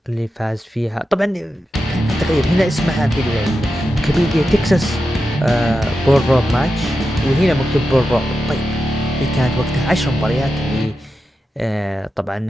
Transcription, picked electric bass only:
1.76 1.91 D1 medium
1.93 2.08 D1 medium
2.11 2.42 D#1 loud
2.44 2.60 D1 medium
2.62 muted picked electric bass stroke soft
2.78 2.94 G1 loud
2.95 3.11 D1 medium
3.12 3.28 F1 medium
3.30 3.45 D1 loud
3.46 3.62 D1 medium
3.63 3.79 F1 medium
3.81 3.96 D1 medium
3.97 4.29 D1 loud
4.31 4.47 A#1 loud
4.48 4.64 D1 medium
4.65 4.81 D1 medium
4.81 5.13 D#1 loud
5.15 5.31 D1 loud
5.32 muted picked electric bass stroke soft
5.50 5.66 G1 medium
5.67 5.82 D1 medium
5.83 6.14 F1 medium
6.17 6.48 D#1 medium
6.50 6.82 A1 loud
6.83 7.15 D1 medium
7.18 10.76 D1 loud

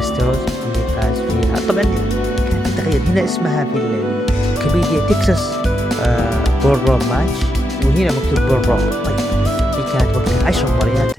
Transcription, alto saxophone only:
0.00 0.23 D5 loud
0.22 1.05 C5 loud
1.04 1.32 B4 medium
1.30 2.13 A4 loud
2.12 2.93 B4 medium
3.76 4.05 A4 loud
4.03 4.58 B4 loud
4.57 5.13 D5 loud
5.11 5.39 E5 loud
5.38 5.65 D5 loud
5.65 5.94 B4 loud
5.92 6.22 A4 loud
6.20 7.83 G4 medium
8.10 8.35 A4 medium
8.37 8.92 B4 loud
8.91 9.48 D5 loud
9.47 9.76 E5 loud
9.74 10.03 D5 loud
10.02 10.31 A4 loud
10.29 10.55 B4 medium
10.56 11.12 C5 loud

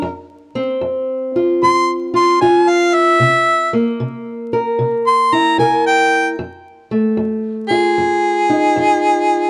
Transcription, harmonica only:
0.00 0.25 A#4 loud
1.63 1.88 C6 loud
2.16 2.40 C6 medium
2.41 2.70 G#5 medium
2.69 2.96 F5 loud
2.94 3.71 E5 loud
5.07 5.36 C6 loud
5.34 5.58 A#5 loud
5.58 5.84 G#5 medium
5.86 6.28 G5 loud
7.68 9.49 G#4 medium

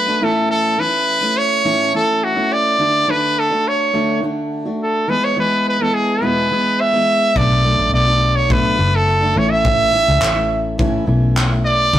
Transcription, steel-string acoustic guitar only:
0.06 0.20 A3 soft
0.06 0.22 D4 soft
0.06 0.21 F#4 soft
0.21 0.78 A2 medium
0.21 0.77 E3 medium
0.21 0.79 A3 medium
0.21 0.79 C#4 medium
0.21 0.79 E4 medium
0.78 1.21 E3 medium
0.78 1.22 A3 soft
0.78 1.21 C#4 medium
0.78 1.20 E4 medium
1.21 1.64 A3 soft
1.21 1.64 C#4 soft
1.21 1.64 E4 soft
1.64 1.93 A2 medium
1.64 1.93 E3 medium
1.64 1.93 A3 medium
1.64 1.93 C#4 medium
1.64 1.94 E4 medium
1.94 2.36 E3 medium
1.94 2.36 A3 medium
1.94 2.35 C#4 medium
1.94 2.34 E4 medium
2.35 2.78 A3 soft
2.35 2.79 C#4 soft
2.35 2.78 E4 soft
2.78 3.06 D3 medium
2.78 3.07 A3 medium
2.78 3.07 D4 medium
2.78 3.08 F#4 medium
3.07 3.50 D3 medium
3.07 3.50 A3 medium
3.07 3.50 D4 medium
3.07 3.49 F#4 medium
3.50 3.92 A3 soft
3.50 3.93 D4 soft
3.50 3.93 F#4 soft
3.93 4.21 D3 medium
3.93 4.22 A3 medium
3.93 4.22 D4 medium
3.93 4.22 F#4 medium
4.22 4.65 D3 medium
4.22 4.65 A3 medium
4.22 4.65 D4 medium
4.22 4.64 F#4 medium
4.65 5.08 A3 soft
4.65 5.08 D4 soft
4.65 5.08 F#4 soft
5.07 5.35 E3 medium
5.07 5.36 G#3 medium
5.07 5.36 B3 medium
5.07 5.37 G#4 medium
5.36 5.79 E3 soft
5.36 5.79 G#3 soft
5.36 5.79 B3 medium
5.36 5.78 G#4 medium
5.79 6.21 E3 soft
5.79 6.21 G#3 soft
5.79 6.21 B3 soft
5.79 6.21 G#4 soft
6.21 6.50 E2 medium
6.21 6.50 B2 medium
6.21 6.49 E3 medium
6.21 6.50 G#3 medium
6.21 6.51 B3 medium
6.21 6.51 G#4 medium
6.50 6.93 E3 soft
6.50 6.93 G#3 medium
6.50 6.92 B3 medium
6.50 6.91 G#4 medium
6.93 7.35 E3 soft
6.93 7.36 G#3 soft
6.93 7.36 B3 soft
6.93 7.36 G#4 soft
7.35 7.62 F#3 medium
7.35 7.64 A3 medium
7.35 7.64 D4 medium
7.35 7.65 F#4 medium
7.64 8.07 F#3 soft
7.64 8.07 A3 medium
7.64 8.06 D4 medium
7.64 8.05 F#4 medium
8.07 8.49 A3 soft
8.07 8.49 D4 soft
8.07 8.49 F#4 soft
8.49 8.78 B2 medium
8.49 8.76 F#3 medium
8.49 8.78 A3 medium
8.49 8.78 D4 medium
8.49 8.79 F#4 medium
8.78 9.21 F#3 soft
8.78 9.22 A3 medium
8.78 9.21 D4 medium
8.78 9.20 F#4 medium
9.21 9.35 A3 soft
9.21 9.36 D4 soft
9.21 9.36 F#4 soft
9.35 9.93 A2 medium
9.35 9.92 E3 medium
9.35 9.94 A3 medium
9.35 9.93 C#4 medium
9.35 9.93 E4 medium
9.93 10.36 E3 soft
9.93 10.36 A3 soft
9.93 10.35 C#4 medium
9.93 10.34 E4 medium
10.35 10.78 A3 soft
10.35 10.78 C#4 soft
10.35 10.78 E4 soft
10.78 11.07 A2 medium
10.78 11.05 E3 medium
10.78 11.06 A3 medium
10.78 11.06 C#4 medium
10.78 11.07 E4 medium
11.06 11.50 E3 medium
11.06 11.50 A3 medium
11.06 11.49 C#4 medium
11.06 11.48 E4 medium
11.49 11.92 A3 soft
11.49 11.93 C#4 soft
11.49 11.93 E4 soft
11.92 11.98 D3 medium
11.92 11.98 A3 medium
11.92 11.98 D4 medium
11.92 11.98 F#4 medium

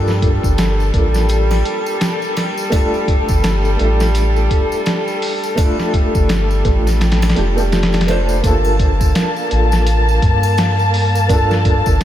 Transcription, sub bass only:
0.00 0.40 G2 medium
0.44 0.91 G1 loud
0.94 1.62 A1 medium
3.29 3.77 G1 loud
3.80 4.48 A1 medium
6.15 6.62 G1 loud
6.65 7.34 A1 medium
7.37 8.41 F1 medium
8.44 9.12 G1 loud
9.51 10.20 A1 medium
10.22 11.82 G2 medium
11.87 12.04 G1 loud

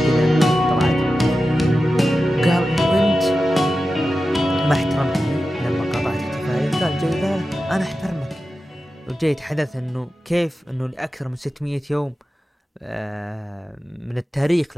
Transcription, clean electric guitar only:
0.00 0.42 D#4 loud
0.42 0.81 F#4 medium
0.81 1.20 C#4 medium
1.21 1.99 D#4 medium
1.99 2.38 C#4 medium
2.38 2.78 B3 medium
2.78 3.56 E4 loud
3.56 3.96 F#4 medium
3.95 4.36 D#4 medium
4.35 5.14 E4 medium
5.15 5.54 D#4 medium
5.55 5.94 C#4 medium
5.95 6.73 D4 medium
6.73 7.13 F#4 medium
7.13 7.52 D4 medium
7.52 8.31 E4 medium
8.31 8.69 D4 medium
8.70 9.10 B3 medium
9.10 9.88 E4 loud
9.88 10.28 G#4 medium
10.28 10.68 D#4 medium
10.67 11.46 E4 medium
11.47 11.86 D#4 medium
11.86 12.26 B3 medium

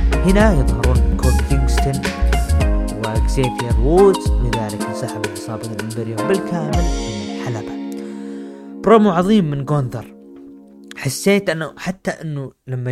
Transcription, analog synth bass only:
0.01 0.22 A#1 medium
0.28 0.37 F1 medium
0.40 0.73 A#1 loud
0.84 1.13 C#2 loud
1.23 1.43 C#2 loud
1.50 1.83 A#1 loud
2.21 2.42 A#1 loud
2.49 2.57 D#2 medium

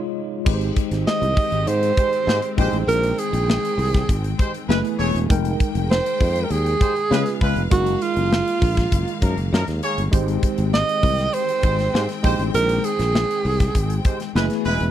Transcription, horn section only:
1.97 2.10 G#3 medium
1.97 2.10 G4 medium
1.97 2.10 C5 medium
2.28 2.37 G#3 medium
2.28 2.37 G4 medium
2.28 2.37 C5 loud
2.58 2.77 G#3 medium
2.58 2.77 G4 medium
2.58 2.77 C5 loud
4.38 4.52 G#3 medium
4.38 4.52 G4 medium
4.38 4.51 C5 medium
4.69 4.79 G#3 medium
4.69 4.79 E4 medium
4.69 4.79 B4 loud
4.99 5.18 A3 loud
4.99 5.18 G#4 loud
4.99 5.18 C#5 loud
6.81 6.94 G#3 medium
6.81 6.94 G4 medium
6.81 6.94 C5 medium
7.11 7.20 G#3 medium
7.11 7.21 F4 medium
7.11 7.21 B4 loud
7.42 7.61 G#3 medium
7.42 7.61 F4 medium
7.42 7.61 B4 loud
9.22 9.35 F3 medium
9.22 9.35 D#4 medium
9.22 9.35 A#4 medium
9.52 9.62 F3 medium
9.52 9.62 D#4 medium
9.52 9.62 A#4 loud
9.82 10.02 A#3 medium
9.82 10.02 G#4 medium
9.82 10.02 C#5 loud
11.63 11.76 G#3 medium
11.63 11.76 G4 medium
11.63 11.76 C5 medium
11.93 12.03 G#3 medium
11.93 12.03 G4 medium
11.93 12.03 C5 medium
12.23 12.43 G#3 loud
12.23 12.43 G4 medium
12.23 12.43 C5 loud
14.04 14.18 G#3 medium
14.04 14.18 G4 medium
14.04 14.18 C5 medium
14.35 14.45 G#3 medium
14.35 14.45 E4 medium
14.35 14.44 B4 loud
14.65 14.85 G#3 medium
14.65 14.85 E4 medium
14.65 14.85 B4 loud

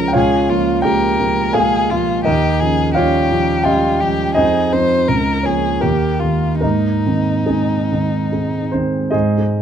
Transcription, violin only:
0.00 0.15 A#4 medium
0.17 0.51 G#4 medium
0.50 0.83 F4 medium
0.84 1.56 A#4 medium
1.55 1.92 G#4 medium
1.90 2.24 F4 soft
2.24 2.61 G4 medium
2.60 2.94 G#4 medium
2.95 3.65 G4 medium
3.64 4.02 F4 medium
4.00 4.34 G4 soft
4.35 4.74 G#4 soft
4.73 5.10 C5 medium
5.08 5.47 A#4 medium
5.46 5.83 G#4 soft
5.81 6.21 G4 soft
6.20 6.61 F4 soft
6.61 8.68 D#4 soft

